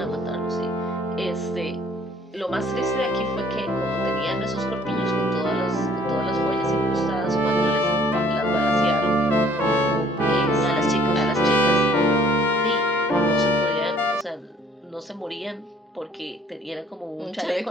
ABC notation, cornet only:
X:1
M:4/4
L:1/8
Q:1/4=102
K:F
V:1 name="Cornet"
F6- F z | [K:C] c3 d e3 d | B2 A G4- G | d3 e f3 e |
^c z B A3 B2 | [K:Dphr] B4 d3 f |]